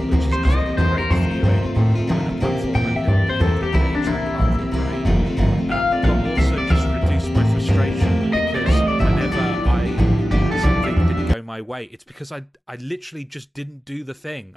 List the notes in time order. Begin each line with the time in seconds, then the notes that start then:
0.00 A#3 C4 G4, muted upright bass stroke
0.11 D2 C3 E3 A#3 C4 G4
0.32 A#3 C4 G4 C5, muted upright bass stroke
0.43 C2 E3 A#3 C4 G4 D#5
0.65 A#3 C4 G4, muted upright bass stroke
0.77 E2 C3 E3 A#3 C4 G4 C5
0.98 A#3 C4 G4 A#4, muted upright bass stroke
1.10 F2 C3 D#3 A3 C4 F4 C5
1.31 D#3 A3 C4 F4, muted upright bass stroke
1.43 F2 G2 C3 D#3 A3 C4 F4
1.63 D#3 A3 C4 F4, muted upright bass stroke
1.75 A2 D#3 A3 C4 F4
1.95 D#3 A3 C4 F4, muted upright bass stroke
2.07 F2 C3 D3 D#3 A3 C4 F4
2.28 D#3 A3 C4 F4, muted upright bass stroke
2.40 C3 E3 A#3 C4 G4
2.61 A#3 C4 G4, muted upright bass stroke
2.73 A#2 C3 E3 A#3 C4 G4 G5
2.95 A#3 C4 G4 E5, muted upright bass stroke
3.06 G2 E3 A#3 C4 G4 D5
3.27 A#3 C4 G4 C5, muted upright bass stroke
3.39 E2 C3 E3 A#3 C4 G4 A4
3.60 A#3 C4 G4, muted upright bass stroke
3.72 C2 C3 E3 A#3 C4 E4 G4
3.93 A#3 C4 D4 G4, muted upright bass stroke
4.05 A1 C3 E3 A#3 C4 E4 G4
4.26 A#3 C4 G4, muted upright bass stroke
4.38 A#1 E3 A#3 C4 G4
4.58 A#3 C4 G4, muted upright bass stroke
4.71 C2 C3 E3 A#3 C4 G4
4.93 A#3 C4 G4, muted upright bass stroke
5.05 F1 F2 C3 D#3 A3 C4 F4
5.25 D#3 A3 C4 F4, muted upright bass stroke
5.37 G1 F2 C3 D#3 A3 C4 F4
5.57 D#3 A3 C4 F4, muted upright bass stroke
5.69 A1 D#3 A3 C4 F4 F5
5.91 D#3 A3 C4 F4 D5, muted upright bass stroke
6.02 A#1 F2 C3 D#3 A3 C4 F4 F5
6.24 D#3 A3 C4 F4 D5, muted upright bass stroke
6.35 C2 C3 E3 A#3 C4 G4 E5
6.56 A#3 C4 G4 D5, muted upright bass stroke
6.69 D2 C3 E3 A#3 C4 G4 E5
6.89 A#3 C4 G4, muted upright bass stroke
7.01 E2 E3 A#3 C4 G4
7.23 A#3 C4 G4, muted upright bass stroke
7.35 A2 C3 E3 A#3 C4 G4
7.55 A#3 C4 G4, muted upright bass stroke
7.67 G2 C3 E3 G3 A#3 C4 G4
7.88 C3 G3 A#3 C4 G4, muted upright bass stroke
7.99 F2 C3 E3 A3 A#3 C4 G4
8.21 C3 A3 A#3 C4 G4, muted upright bass stroke
8.32 E2 C3 E3 A#3 C4 D#5
8.54 C3 A#3 C4 G4 D5, muted upright bass stroke
8.66 C2 C3 E3 A3 A#3 C4 G4 D#5
8.87 C3 A3 A#3 C4 G4 D5, muted upright bass stroke
8.99 G1 G2 D3 F3 B3 D4 G4 E5
9.19 G2 D3 F3 B3 D4 G4 D5, muted upright bass stroke
9.31 A1 G2 D3 E3 F3 B3 D4 G4 D5
9.52 G2 E3 F3 B3 D4 G4, muted upright bass stroke
9.64 B1 G2 F3 B3 D4 G4
9.85 G2 F3 B3 D4 G4, muted upright bass stroke
9.98 A1 G2 D3 E3 F3 B3 D4 G4
10.18 G2 E3 F3 B3 D4 G4, muted upright bass stroke
10.31 G1 G2 D3 F3 B3 D4 G4
10.51 G2 D3 F3 B3 D4 G4 A4, muted upright bass stroke
10.63 B1 G2 D3 E3 F3 B3 D4 G4 D5
10.84 G2 E3 B3 D4 G4 E5
10.88 F3
10.96 E2 G2 F3 B3 D4 G4
11.17 G2 F3 B3 D4 G4, muted upright bass stroke
11.29 D2 G2 D3 E3 F3 B3